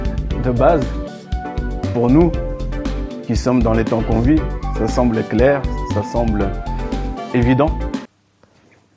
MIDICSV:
0, 0, Header, 1, 9, 480
1, 0, Start_track
1, 0, Key_signature, 1, "major"
1, 0, Tempo, 508475
1, 290, Time_signature, 4, 2, 24, 8
1, 7603, End_track
2, 0, Start_track
2, 0, Title_t, "Soft synth lead"
2, 0, Program_c, 0, 80
2, 549, Note_on_c, 0, 74, 97
2, 1020, Note_on_c, 0, 78, 112
2, 1034, Note_off_c, 0, 74, 0
2, 1249, Note_off_c, 0, 78, 0
2, 1255, Note_on_c, 0, 78, 115
2, 1734, Note_on_c, 0, 74, 92
2, 1748, Note_off_c, 0, 78, 0
2, 2097, Note_on_c, 0, 72, 88
2, 2112, Note_off_c, 0, 74, 0
2, 2813, Note_off_c, 0, 72, 0
2, 4378, Note_on_c, 0, 79, 95
2, 4853, Note_on_c, 0, 78, 93
2, 4868, Note_off_c, 0, 79, 0
2, 5098, Note_on_c, 0, 79, 105
2, 5112, Note_off_c, 0, 78, 0
2, 5334, Note_off_c, 0, 79, 0
2, 5343, Note_on_c, 0, 83, 98
2, 5560, Note_off_c, 0, 83, 0
2, 5576, Note_on_c, 0, 81, 104
2, 5796, Note_off_c, 0, 81, 0
2, 5815, Note_on_c, 0, 79, 95
2, 6059, Note_on_c, 0, 77, 104
2, 6073, Note_off_c, 0, 79, 0
2, 6294, Note_on_c, 0, 81, 99
2, 6308, Note_off_c, 0, 77, 0
2, 6542, Note_on_c, 0, 79, 92
2, 6556, Note_off_c, 0, 81, 0
2, 6771, Note_off_c, 0, 79, 0
2, 6776, Note_on_c, 0, 77, 83
2, 6829, Note_off_c, 0, 77, 0
2, 6897, Note_on_c, 0, 81, 98
2, 7576, Note_off_c, 0, 81, 0
2, 7603, End_track
3, 0, Start_track
3, 0, Title_t, "Analog polysynth"
3, 0, Program_c, 1, 90
3, 0, Note_on_c, 1, 62, 92
3, 0, Note_on_c, 1, 67, 85
3, 0, Note_on_c, 1, 69, 84
3, 0, Note_on_c, 1, 74, 89
3, 101, Note_off_c, 1, 62, 0
3, 103, Note_off_c, 1, 67, 0
3, 104, Note_off_c, 1, 69, 0
3, 106, Note_off_c, 1, 74, 0
3, 285, Note_on_c, 1, 62, 93
3, 288, Note_on_c, 1, 66, 79
3, 291, Note_on_c, 1, 69, 90
3, 293, Note_on_c, 1, 71, 97
3, 462, Note_off_c, 1, 62, 0
3, 464, Note_off_c, 1, 66, 0
3, 465, Note_off_c, 1, 69, 0
3, 467, Note_off_c, 1, 71, 0
3, 643, Note_on_c, 1, 62, 79
3, 648, Note_on_c, 1, 66, 70
3, 651, Note_on_c, 1, 69, 76
3, 652, Note_on_c, 1, 71, 91
3, 996, Note_off_c, 1, 62, 0
3, 999, Note_off_c, 1, 66, 0
3, 1000, Note_off_c, 1, 69, 0
3, 1001, Note_off_c, 1, 71, 0
3, 1366, Note_on_c, 1, 62, 75
3, 1368, Note_on_c, 1, 66, 66
3, 1371, Note_on_c, 1, 69, 62
3, 1373, Note_on_c, 1, 71, 76
3, 1777, Note_off_c, 1, 62, 0
3, 1777, Note_off_c, 1, 66, 0
3, 1779, Note_off_c, 1, 69, 0
3, 1780, Note_off_c, 1, 71, 0
3, 2204, Note_on_c, 1, 62, 68
3, 2208, Note_on_c, 1, 67, 63
3, 2210, Note_on_c, 1, 69, 63
3, 2213, Note_on_c, 1, 72, 80
3, 2382, Note_off_c, 1, 62, 0
3, 2384, Note_off_c, 1, 67, 0
3, 2385, Note_off_c, 1, 69, 0
3, 2386, Note_off_c, 1, 72, 0
3, 2567, Note_on_c, 1, 62, 76
3, 2571, Note_on_c, 1, 67, 69
3, 2572, Note_on_c, 1, 69, 69
3, 2577, Note_on_c, 1, 74, 82
3, 3035, Note_off_c, 1, 62, 0
3, 3037, Note_off_c, 1, 67, 0
3, 3038, Note_off_c, 1, 69, 0
3, 3040, Note_off_c, 1, 74, 0
3, 3525, Note_on_c, 1, 62, 83
3, 3528, Note_on_c, 1, 67, 82
3, 3529, Note_on_c, 1, 69, 77
3, 3532, Note_on_c, 1, 72, 100
3, 3644, Note_off_c, 1, 62, 0
3, 3645, Note_off_c, 1, 67, 0
3, 3646, Note_off_c, 1, 69, 0
3, 3647, Note_off_c, 1, 72, 0
3, 3768, Note_on_c, 1, 62, 90
3, 3771, Note_on_c, 1, 67, 80
3, 3773, Note_on_c, 1, 69, 78
3, 3774, Note_on_c, 1, 72, 98
3, 3944, Note_off_c, 1, 62, 0
3, 3945, Note_off_c, 1, 67, 0
3, 3947, Note_off_c, 1, 69, 0
3, 3947, Note_off_c, 1, 72, 0
3, 4125, Note_on_c, 1, 62, 97
3, 4129, Note_on_c, 1, 66, 88
3, 4130, Note_on_c, 1, 69, 88
3, 4134, Note_on_c, 1, 71, 101
3, 4302, Note_off_c, 1, 62, 0
3, 4304, Note_off_c, 1, 66, 0
3, 4305, Note_off_c, 1, 69, 0
3, 4307, Note_off_c, 1, 71, 0
3, 4486, Note_on_c, 1, 62, 75
3, 4489, Note_on_c, 1, 54, 70
3, 4489, Note_on_c, 1, 69, 76
3, 4493, Note_on_c, 1, 71, 86
3, 4838, Note_off_c, 1, 62, 0
3, 4839, Note_off_c, 1, 54, 0
3, 4840, Note_off_c, 1, 69, 0
3, 4842, Note_off_c, 1, 71, 0
3, 5205, Note_on_c, 1, 62, 69
3, 5207, Note_on_c, 1, 66, 71
3, 5210, Note_on_c, 1, 69, 66
3, 5212, Note_on_c, 1, 71, 85
3, 5616, Note_off_c, 1, 62, 0
3, 5617, Note_off_c, 1, 66, 0
3, 5618, Note_off_c, 1, 69, 0
3, 5619, Note_off_c, 1, 71, 0
3, 6044, Note_on_c, 1, 62, 73
3, 6048, Note_on_c, 1, 67, 63
3, 6050, Note_on_c, 1, 69, 69
3, 6053, Note_on_c, 1, 72, 77
3, 6222, Note_off_c, 1, 62, 0
3, 6224, Note_off_c, 1, 67, 0
3, 6225, Note_off_c, 1, 69, 0
3, 6226, Note_off_c, 1, 72, 0
3, 6406, Note_on_c, 1, 62, 77
3, 6407, Note_on_c, 1, 67, 67
3, 6410, Note_on_c, 1, 69, 69
3, 6413, Note_on_c, 1, 71, 80
3, 6875, Note_off_c, 1, 62, 0
3, 6875, Note_off_c, 1, 67, 0
3, 6877, Note_off_c, 1, 69, 0
3, 6878, Note_off_c, 1, 71, 0
3, 7361, Note_on_c, 1, 62, 77
3, 7364, Note_on_c, 1, 67, 72
3, 7365, Note_on_c, 1, 69, 66
3, 7368, Note_on_c, 1, 72, 86
3, 7482, Note_off_c, 1, 62, 0
3, 7483, Note_off_c, 1, 67, 0
3, 7484, Note_off_c, 1, 69, 0
3, 7485, Note_off_c, 1, 72, 0
3, 7603, End_track
4, 0, Start_track
4, 0, Title_t, "Horn section"
4, 0, Program_c, 2, 61
4, 4128, Note_on_c, 2, 59, 80
4, 4129, Note_on_c, 2, 67, 85
4, 4131, Note_on_c, 2, 74, 91
4, 4231, Note_off_c, 2, 59, 0
4, 4231, Note_off_c, 2, 67, 0
4, 4232, Note_off_c, 2, 74, 0
4, 4849, Note_on_c, 2, 67, 90
4, 4850, Note_on_c, 2, 74, 95
4, 4851, Note_on_c, 2, 59, 93
4, 5002, Note_off_c, 2, 67, 0
4, 5003, Note_off_c, 2, 59, 0
4, 5003, Note_off_c, 2, 74, 0
4, 6050, Note_on_c, 2, 57, 83
4, 6050, Note_on_c, 2, 67, 88
4, 6050, Note_on_c, 2, 74, 89
4, 6151, Note_off_c, 2, 67, 0
4, 6152, Note_off_c, 2, 57, 0
4, 6152, Note_off_c, 2, 74, 0
4, 6767, Note_on_c, 2, 67, 96
4, 6768, Note_on_c, 2, 57, 89
4, 6769, Note_on_c, 2, 74, 105
4, 7074, Note_off_c, 2, 57, 0
4, 7074, Note_off_c, 2, 67, 0
4, 7075, Note_off_c, 2, 74, 0
4, 7603, End_track
5, 0, Start_track
5, 0, Title_t, "Clean electric guitar"
5, 0, Program_c, 3, 27
5, 45, Note_on_c, 3, 57, 78
5, 137, Note_off_c, 3, 57, 0
5, 286, Note_on_c, 3, 55, 78
5, 377, Note_off_c, 3, 55, 0
5, 647, Note_on_c, 3, 59, 67
5, 738, Note_off_c, 3, 59, 0
5, 885, Note_on_c, 3, 62, 71
5, 977, Note_off_c, 3, 62, 0
5, 1001, Note_on_c, 3, 57, 80
5, 1094, Note_off_c, 3, 57, 0
5, 1481, Note_on_c, 3, 59, 81
5, 1574, Note_off_c, 3, 59, 0
5, 1845, Note_on_c, 3, 59, 70
5, 1937, Note_off_c, 3, 59, 0
5, 2085, Note_on_c, 3, 62, 80
5, 2177, Note_off_c, 3, 62, 0
5, 2205, Note_on_c, 3, 65, 93
5, 2297, Note_off_c, 3, 65, 0
5, 2571, Note_on_c, 3, 62, 62
5, 2660, Note_off_c, 3, 62, 0
5, 2810, Note_on_c, 3, 60, 74
5, 2900, Note_off_c, 3, 60, 0
5, 2928, Note_on_c, 3, 59, 78
5, 3019, Note_off_c, 3, 59, 0
5, 3406, Note_on_c, 3, 60, 79
5, 3497, Note_off_c, 3, 60, 0
5, 3765, Note_on_c, 3, 57, 78
5, 3857, Note_off_c, 3, 57, 0
5, 3886, Note_on_c, 3, 57, 85
5, 3978, Note_off_c, 3, 57, 0
5, 4125, Note_on_c, 3, 55, 86
5, 4217, Note_off_c, 3, 55, 0
5, 4484, Note_on_c, 3, 59, 73
5, 4576, Note_off_c, 3, 59, 0
5, 4725, Note_on_c, 3, 62, 78
5, 4817, Note_off_c, 3, 62, 0
5, 4848, Note_on_c, 3, 57, 77
5, 4938, Note_off_c, 3, 57, 0
5, 5325, Note_on_c, 3, 59, 71
5, 5417, Note_off_c, 3, 59, 0
5, 5687, Note_on_c, 3, 59, 69
5, 5778, Note_off_c, 3, 59, 0
5, 5925, Note_on_c, 3, 62, 80
5, 6017, Note_off_c, 3, 62, 0
5, 6048, Note_on_c, 3, 65, 92
5, 6139, Note_off_c, 3, 65, 0
5, 6407, Note_on_c, 3, 59, 68
5, 6498, Note_off_c, 3, 59, 0
5, 6647, Note_on_c, 3, 60, 77
5, 6738, Note_off_c, 3, 60, 0
5, 6767, Note_on_c, 3, 57, 80
5, 6858, Note_off_c, 3, 57, 0
5, 7244, Note_on_c, 3, 59, 80
5, 7336, Note_off_c, 3, 59, 0
5, 7603, End_track
6, 0, Start_track
6, 0, Title_t, "String machine"
6, 0, Program_c, 4, 50
6, 0, Note_on_c, 4, 50, 76
6, 0, Note_on_c, 4, 55, 69
6, 0, Note_on_c, 4, 57, 71
6, 0, Note_on_c, 4, 60, 71
6, 0, Note_on_c, 4, 65, 86
6, 250, Note_off_c, 4, 55, 0
6, 268, Note_off_c, 4, 57, 0
6, 268, Note_off_c, 4, 60, 0
6, 268, Note_off_c, 4, 65, 0
6, 290, Note_on_c, 4, 59, 73
6, 292, Note_on_c, 4, 54, 75
6, 293, Note_on_c, 4, 66, 90
6, 2190, Note_off_c, 4, 59, 0
6, 2191, Note_off_c, 4, 54, 0
6, 2192, Note_off_c, 4, 66, 0
6, 2208, Note_on_c, 4, 65, 81
6, 2209, Note_on_c, 4, 60, 71
6, 2210, Note_on_c, 4, 57, 77
6, 4109, Note_off_c, 4, 65, 0
6, 4110, Note_off_c, 4, 60, 0
6, 4111, Note_off_c, 4, 57, 0
6, 4131, Note_on_c, 4, 54, 75
6, 4133, Note_on_c, 4, 62, 91
6, 4134, Note_on_c, 4, 59, 71
6, 6031, Note_off_c, 4, 54, 0
6, 6032, Note_off_c, 4, 62, 0
6, 6033, Note_off_c, 4, 59, 0
6, 6046, Note_on_c, 4, 60, 76
6, 6047, Note_on_c, 4, 65, 90
6, 6048, Note_on_c, 4, 57, 76
6, 7603, Note_off_c, 4, 50, 0
6, 7603, Note_off_c, 4, 57, 0
6, 7603, Note_off_c, 4, 60, 0
6, 7603, Note_off_c, 4, 65, 0
6, 7603, End_track
7, 0, Start_track
7, 0, Title_t, "Analog synth bass"
7, 0, Program_c, 5, 38
7, 49, Note_on_c, 5, 33, 94
7, 142, Note_off_c, 5, 33, 0
7, 170, Note_on_c, 5, 32, 84
7, 262, Note_off_c, 5, 32, 0
7, 290, Note_on_c, 5, 31, 100
7, 475, Note_off_c, 5, 31, 0
7, 530, Note_on_c, 5, 31, 103
7, 715, Note_off_c, 5, 31, 0
7, 772, Note_on_c, 5, 33, 94
7, 956, Note_off_c, 5, 33, 0
7, 1488, Note_on_c, 5, 31, 90
7, 1674, Note_off_c, 5, 31, 0
7, 1729, Note_on_c, 5, 43, 101
7, 1821, Note_off_c, 5, 43, 0
7, 1964, Note_on_c, 5, 31, 95
7, 2059, Note_off_c, 5, 31, 0
7, 2086, Note_on_c, 5, 30, 85
7, 2180, Note_off_c, 5, 30, 0
7, 2211, Note_on_c, 5, 29, 106
7, 2395, Note_off_c, 5, 29, 0
7, 2448, Note_on_c, 5, 29, 111
7, 2634, Note_off_c, 5, 29, 0
7, 2688, Note_on_c, 5, 31, 93
7, 2873, Note_off_c, 5, 31, 0
7, 3408, Note_on_c, 5, 33, 95
7, 3594, Note_off_c, 5, 33, 0
7, 3768, Note_on_c, 5, 29, 81
7, 3861, Note_off_c, 5, 29, 0
7, 3889, Note_on_c, 5, 33, 94
7, 3982, Note_off_c, 5, 33, 0
7, 4006, Note_on_c, 5, 32, 95
7, 4100, Note_off_c, 5, 32, 0
7, 4128, Note_on_c, 5, 31, 99
7, 4313, Note_off_c, 5, 31, 0
7, 4365, Note_on_c, 5, 31, 101
7, 4552, Note_off_c, 5, 31, 0
7, 4604, Note_on_c, 5, 33, 93
7, 4791, Note_off_c, 5, 33, 0
7, 5326, Note_on_c, 5, 31, 90
7, 5512, Note_off_c, 5, 31, 0
7, 5568, Note_on_c, 5, 43, 103
7, 5661, Note_off_c, 5, 43, 0
7, 5808, Note_on_c, 5, 31, 95
7, 5901, Note_off_c, 5, 31, 0
7, 5928, Note_on_c, 5, 30, 90
7, 6021, Note_off_c, 5, 30, 0
7, 6051, Note_on_c, 5, 29, 105
7, 6235, Note_off_c, 5, 29, 0
7, 6289, Note_on_c, 5, 29, 108
7, 6474, Note_off_c, 5, 29, 0
7, 6529, Note_on_c, 5, 31, 93
7, 6714, Note_off_c, 5, 31, 0
7, 7247, Note_on_c, 5, 33, 94
7, 7433, Note_off_c, 5, 33, 0
7, 7603, End_track
8, 0, Start_track
8, 0, Title_t, "Muted clean electric guitar strokes"
8, 528, Note_on_c, 9, 29, 48
8, 622, Note_off_c, 9, 29, 0
8, 767, Note_on_c, 9, 29, 45
8, 861, Note_off_c, 9, 29, 0
8, 1965, Note_on_c, 9, 29, 48
8, 2059, Note_off_c, 9, 29, 0
8, 2449, Note_on_c, 9, 29, 45
8, 2544, Note_off_c, 9, 29, 0
8, 2691, Note_on_c, 9, 29, 44
8, 2785, Note_off_c, 9, 29, 0
8, 3647, Note_on_c, 9, 29, 44
8, 3742, Note_off_c, 9, 29, 0
8, 4367, Note_on_c, 9, 29, 45
8, 4462, Note_off_c, 9, 29, 0
8, 4606, Note_on_c, 9, 29, 44
8, 4701, Note_off_c, 9, 29, 0
8, 5807, Note_on_c, 9, 29, 51
8, 5901, Note_off_c, 9, 29, 0
8, 6287, Note_on_c, 9, 29, 47
8, 6382, Note_off_c, 9, 29, 0
8, 6528, Note_on_c, 9, 29, 42
8, 6622, Note_off_c, 9, 29, 0
8, 7490, Note_on_c, 9, 29, 46
8, 7584, Note_off_c, 9, 29, 0
8, 7603, End_track
9, 0, Start_track
9, 0, Title_t, "Drums"
9, 49, Note_on_c, 9, 36, 92
9, 49, Note_on_c, 9, 42, 88
9, 143, Note_off_c, 9, 36, 0
9, 143, Note_off_c, 9, 42, 0
9, 168, Note_on_c, 9, 36, 93
9, 173, Note_on_c, 9, 42, 45
9, 263, Note_off_c, 9, 36, 0
9, 267, Note_off_c, 9, 42, 0
9, 290, Note_on_c, 9, 36, 109
9, 291, Note_on_c, 9, 42, 72
9, 384, Note_off_c, 9, 36, 0
9, 385, Note_off_c, 9, 42, 0
9, 410, Note_on_c, 9, 42, 36
9, 504, Note_off_c, 9, 42, 0
9, 530, Note_on_c, 9, 42, 69
9, 624, Note_off_c, 9, 42, 0
9, 648, Note_on_c, 9, 42, 56
9, 743, Note_off_c, 9, 42, 0
9, 775, Note_on_c, 9, 38, 115
9, 783, Note_on_c, 9, 39, 89
9, 869, Note_off_c, 9, 38, 0
9, 877, Note_off_c, 9, 39, 0
9, 890, Note_on_c, 9, 42, 34
9, 984, Note_off_c, 9, 42, 0
9, 1011, Note_on_c, 9, 46, 66
9, 1105, Note_off_c, 9, 46, 0
9, 1131, Note_on_c, 9, 42, 44
9, 1225, Note_off_c, 9, 42, 0
9, 1245, Note_on_c, 9, 42, 85
9, 1250, Note_on_c, 9, 36, 101
9, 1339, Note_off_c, 9, 42, 0
9, 1345, Note_off_c, 9, 36, 0
9, 1373, Note_on_c, 9, 42, 36
9, 1467, Note_off_c, 9, 42, 0
9, 1488, Note_on_c, 9, 36, 87
9, 1489, Note_on_c, 9, 42, 70
9, 1583, Note_off_c, 9, 36, 0
9, 1583, Note_off_c, 9, 42, 0
9, 1610, Note_on_c, 9, 42, 47
9, 1704, Note_off_c, 9, 42, 0
9, 1733, Note_on_c, 9, 38, 113
9, 1741, Note_on_c, 9, 39, 105
9, 1828, Note_off_c, 9, 38, 0
9, 1836, Note_off_c, 9, 39, 0
9, 1969, Note_on_c, 9, 42, 82
9, 2064, Note_off_c, 9, 42, 0
9, 2088, Note_on_c, 9, 36, 85
9, 2092, Note_on_c, 9, 42, 45
9, 2182, Note_off_c, 9, 36, 0
9, 2186, Note_off_c, 9, 42, 0
9, 2208, Note_on_c, 9, 42, 70
9, 2209, Note_on_c, 9, 36, 107
9, 2303, Note_off_c, 9, 42, 0
9, 2304, Note_off_c, 9, 36, 0
9, 2449, Note_on_c, 9, 42, 74
9, 2544, Note_off_c, 9, 42, 0
9, 2569, Note_on_c, 9, 42, 59
9, 2664, Note_off_c, 9, 42, 0
9, 2695, Note_on_c, 9, 38, 104
9, 2703, Note_on_c, 9, 39, 89
9, 2790, Note_off_c, 9, 38, 0
9, 2798, Note_off_c, 9, 39, 0
9, 2931, Note_on_c, 9, 42, 70
9, 3026, Note_off_c, 9, 42, 0
9, 3051, Note_on_c, 9, 42, 44
9, 3145, Note_off_c, 9, 42, 0
9, 3163, Note_on_c, 9, 42, 82
9, 3170, Note_on_c, 9, 36, 99
9, 3257, Note_off_c, 9, 42, 0
9, 3264, Note_off_c, 9, 36, 0
9, 3408, Note_on_c, 9, 36, 81
9, 3410, Note_on_c, 9, 42, 71
9, 3503, Note_off_c, 9, 36, 0
9, 3504, Note_off_c, 9, 42, 0
9, 3529, Note_on_c, 9, 42, 51
9, 3623, Note_off_c, 9, 42, 0
9, 3652, Note_on_c, 9, 38, 113
9, 3660, Note_on_c, 9, 39, 91
9, 3746, Note_off_c, 9, 38, 0
9, 3754, Note_off_c, 9, 39, 0
9, 3768, Note_on_c, 9, 42, 39
9, 3862, Note_off_c, 9, 42, 0
9, 3886, Note_on_c, 9, 46, 89
9, 3887, Note_on_c, 9, 36, 90
9, 3980, Note_off_c, 9, 46, 0
9, 3982, Note_off_c, 9, 36, 0
9, 4007, Note_on_c, 9, 36, 83
9, 4010, Note_on_c, 9, 42, 45
9, 4102, Note_off_c, 9, 36, 0
9, 4104, Note_off_c, 9, 42, 0
9, 4126, Note_on_c, 9, 42, 71
9, 4128, Note_on_c, 9, 36, 101
9, 4220, Note_off_c, 9, 42, 0
9, 4222, Note_off_c, 9, 36, 0
9, 4247, Note_on_c, 9, 42, 34
9, 4342, Note_off_c, 9, 42, 0
9, 4366, Note_on_c, 9, 42, 77
9, 4460, Note_off_c, 9, 42, 0
9, 4486, Note_on_c, 9, 42, 58
9, 4581, Note_off_c, 9, 42, 0
9, 4612, Note_on_c, 9, 38, 114
9, 4620, Note_on_c, 9, 39, 89
9, 4707, Note_off_c, 9, 38, 0
9, 4715, Note_off_c, 9, 39, 0
9, 4846, Note_on_c, 9, 46, 71
9, 4941, Note_off_c, 9, 46, 0
9, 4966, Note_on_c, 9, 42, 46
9, 5061, Note_off_c, 9, 42, 0
9, 5083, Note_on_c, 9, 42, 86
9, 5088, Note_on_c, 9, 36, 104
9, 5177, Note_off_c, 9, 42, 0
9, 5183, Note_off_c, 9, 36, 0
9, 5327, Note_on_c, 9, 36, 89
9, 5327, Note_on_c, 9, 42, 69
9, 5421, Note_off_c, 9, 36, 0
9, 5421, Note_off_c, 9, 42, 0
9, 5450, Note_on_c, 9, 42, 55
9, 5545, Note_off_c, 9, 42, 0
9, 5577, Note_on_c, 9, 38, 115
9, 5585, Note_on_c, 9, 39, 95
9, 5671, Note_off_c, 9, 38, 0
9, 5679, Note_off_c, 9, 39, 0
9, 5812, Note_on_c, 9, 42, 83
9, 5906, Note_off_c, 9, 42, 0
9, 5928, Note_on_c, 9, 36, 89
9, 5934, Note_on_c, 9, 42, 46
9, 6022, Note_off_c, 9, 36, 0
9, 6028, Note_off_c, 9, 42, 0
9, 6049, Note_on_c, 9, 36, 102
9, 6051, Note_on_c, 9, 42, 71
9, 6144, Note_off_c, 9, 36, 0
9, 6146, Note_off_c, 9, 42, 0
9, 6168, Note_on_c, 9, 42, 36
9, 6262, Note_off_c, 9, 42, 0
9, 6288, Note_on_c, 9, 42, 73
9, 6383, Note_off_c, 9, 42, 0
9, 6407, Note_on_c, 9, 42, 54
9, 6502, Note_off_c, 9, 42, 0
9, 6536, Note_on_c, 9, 38, 112
9, 6545, Note_on_c, 9, 39, 89
9, 6631, Note_off_c, 9, 38, 0
9, 6639, Note_off_c, 9, 39, 0
9, 6650, Note_on_c, 9, 42, 33
9, 6744, Note_off_c, 9, 42, 0
9, 6768, Note_on_c, 9, 46, 75
9, 6862, Note_off_c, 9, 46, 0
9, 6890, Note_on_c, 9, 42, 47
9, 6984, Note_off_c, 9, 42, 0
9, 7005, Note_on_c, 9, 42, 83
9, 7009, Note_on_c, 9, 36, 105
9, 7099, Note_off_c, 9, 42, 0
9, 7104, Note_off_c, 9, 36, 0
9, 7247, Note_on_c, 9, 36, 88
9, 7249, Note_on_c, 9, 42, 71
9, 7341, Note_off_c, 9, 36, 0
9, 7344, Note_off_c, 9, 42, 0
9, 7370, Note_on_c, 9, 42, 50
9, 7464, Note_off_c, 9, 42, 0
9, 7496, Note_on_c, 9, 38, 117
9, 7504, Note_on_c, 9, 39, 92
9, 7590, Note_off_c, 9, 38, 0
9, 7599, Note_off_c, 9, 39, 0
9, 7603, End_track
0, 0, End_of_file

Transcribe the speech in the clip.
de base pour nous qui sommes dans les temps qu'on vit. Ça semble clair, ça semble évident.